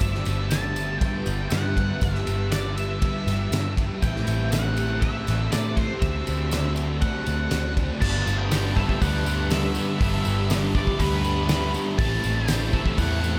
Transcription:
Already playing: D4 A5
0.00 G1 G2 D3 G3 B3 D4 G4 B4 E5, kick, ride, tambourine
0.15 snare
0.25 G1 D3 G3, ride, tambourine
0.50 G2 D3 G3 A5, snare, ride, tambourine
0.75 D3 G3, ride, tambourine
0.98 G2 D3 G5, kick, ride, tambourine
1.03 G3
1.25 G1 D3 G3, ride, tambourine
1.50 G2 D3 G3 F#5, snare, ride, tambourine
1.76 D3 G3, kick, ride, tambourine
2.00 G1 G2 D3 G3 E5, kick, ride, tambourine
2.15 snare
2.26 G1 D3 G3, ride, tambourine
2.50 G2 D3 G3 D5, snare, ride, tambourine
2.77 D3 G3 E5, ride, tambourine
3.01 G2 D3 G3, kick, ride, tambourine
3.26 G1 D3 G3, snare, ride, tambourine
3.51 G2 D3 G3, snare, ride, tambourine
3.77 D3 G3, kick, ride, tambourine
4.01 A1 A2 E3 A3 C4 E4 G4 C5 G5 A5, kick, ride, tambourine
4.16 snare
4.27 A1 E3 A3, ride, tambourine
4.52 A2 E3 A3 F#5, snare, ride, tambourine
4.77 E3 A3, ride, tambourine
5.01 A2 E5, kick, ride, tambourine
5.05 E3 A3
5.27 A1 E3 A3, snare, ride, tambourine
5.52 A2 E3 A3 D5, snare, ride, tambourine
5.76 E3 A3 C5, kick, ride, tambourine
5.99 D2 D3 A3 C4 F#4 D5 E5, kick, ride, tambourine
6.04 D4 F#4
6.27 D2 A3 D4, ride, tambourine
6.51 D3 A3 D4, snare, ride, tambourine
6.76 A3 D4, ride, tambourine
7.01 D3 A3 D4 F#5, kick, ride, tambourine
7.26 D2 A3 D4, ride, tambourine
7.51 D2 D3 A3 D4, snare, ride, tambourine
7.76 A3 D4, kick, ride, tambourine
8.01 G1 G2 D3 G3 B3 D4 G4 B4 E5 A5, kick, crash, tambourine
8.26 G1 D3 G3 B3 D4, tambourine
8.30 G3
8.38 G5
8.51 D3 G3 B3, snare, open hi-hat, tambourine
8.56 D4
8.76 G2 D3 G3 B3 D4 E5, kick, tambourine
8.89 kick
9.00 D2 G2 D3 G3 B3 D4 F#5, kick, open hi-hat, tambourine
9.25 G2 D3 G3 B3 D4, tambourine
9.49 G2 D3 G3 B3 D4 E5, snare, open hi-hat, tambourine
9.74 G3 B3 D4, tambourine
9.78 D3
9.99 G1 G2 D3 G3 B3 D4 E5 B5, kick, open hi-hat, tambourine
10.24 G1 D3 G3 B3 D4, tambourine
10.50 D3 G3 B3 D4, snare, open hi-hat, tambourine
10.73 G2 D3 G3 B3 D4 D5, kick, tambourine
10.87 kick
10.98 D2 G2 D3 G3 B3 B4, kick, open hi-hat, tambourine
11.02 D4
11.23 D3 G3 B3 D4, tambourine
11.28 G2
11.48 G2 D3 G3 B3 D4, snare, open hi-hat, tambourine
11.72 D3 G3 B3 D4, tambourine
11.97 A1 A2 E3 A3 C4 E4 C5 A5, kick, open hi-hat, tambourine
12.01 A3
12.22 A1 E3 A3 C4 E4, tambourine
12.36 G5
12.46 E3 A3 C4 E4, snare, open hi-hat, tambourine
12.72 A2 E3 A3 C4 E4 E5, kick, tambourine
12.86 kick
12.97 E2 A2 E3 A3 C4 E4 F#5, kick, open hi-hat, tambourine
13.21 A2 E3 A3 C4 E4, tambourine
13.26 E3

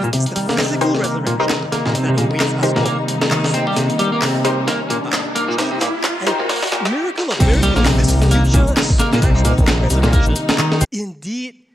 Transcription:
0.03 A#2, shaker
0.13 C3 D#3 G3 A#3 D#4, kick, closed hi-hat, riser
0.26 closed hi-hat
0.36 G3, closed hi-hat
0.49 A#3, snare
0.58 C3, snare, clap, open hi-hat
0.81 D#4 G4 A#4 C5, closed hi-hat
0.95 snare
1.04 A#3, closed hi-hat
1.27 A#2, kick, closed hi-hat
1.40 D#4 G4 A#4 C5
1.49 snare, clap, closed hi-hat
1.63 kick
1.72 A#3, snare, closed hi-hat
1.85 A#2, snare
1.95 C3, kick, closed hi-hat
2.08 C3
2.17 A#2, closed hi-hat
2.31 kick
2.40 snare, clap, closed hi-hat
2.63 D#4 G4 A#4 C5, closed hi-hat
2.76 A#2, snare
2.85 A#3, kick, closed hi-hat
3.08 closed hi-hat
3.21 snare
3.31 D#3, clap, closed hi-hat
3.44 snare
3.54 C4, closed hi-hat
3.67 G3, kick
3.76 C3, snare, closed hi-hat
3.90 closed hi-hat
3.99 G3, closed hi-hat
4.12 A#3
4.22 C3, snare, clap, open hi-hat
4.44 D#4 G4 A#4 C5, closed hi-hat
4.67 A#3, snare, closed hi-hat
4.90 A#2, closed hi-hat
5.13 snare, clap, closed hi-hat
5.35 A#3, closed hi-hat
5.48 A#2
5.58 C3, snare, closed hi-hat
5.71 C3
5.81 A#2, snare, closed hi-hat
6.04 snare, clap, closed hi-hat
6.27 D#4 G4 A#4 C5, snare, closed hi-hat
6.40 A#2
6.49 A#3, snare, open hi-hat
6.56 open hi-hat
6.63 snare, open hi-hat
6.67 open hi-hat
6.72 A#2, snare, closed hi-hat
6.85 snare
7.18 snare
7.31 snare
7.40 C2 C3 D#3 G3 A#3 D#4, kick, closed hi-hat, crash, impact, shaker
7.53 closed hi-hat
7.63 G3, closed hi-hat, shaker
7.76 A#1 A#3, snare, shaker
7.86 C3, snare, clap, open hi-hat, shaker
8.08 C2, closed hi-hat, shaker
8.22 snare, shaker
8.31 A#3, closed hi-hat, shaker
8.44 shaker
8.54 A#2, kick, closed hi-hat, shaker
8.67 shaker
8.77 snare, clap, closed hi-hat, shaker
8.90 kick
8.99 A#3, snare, closed hi-hat, shaker
9.13 A#2, snare, shaker
9.22 C2 C3, kick, closed hi-hat, shaker
9.35 C3
9.45 A#2, closed hi-hat, shaker
9.58 A#1, kick, shaker
9.68 snare, clap, closed hi-hat, shaker
9.90 C2, closed hi-hat, shaker
10.03 A#2, snare, shaker
10.13 A#3, kick, closed hi-hat, shaker
10.26 A#1, shaker
10.36 closed hi-hat, shaker
10.49 snare, shaker
10.58 D#3, clap, closed hi-hat, shaker
10.72 snare
10.81 C2 C4, closed hi-hat, shaker

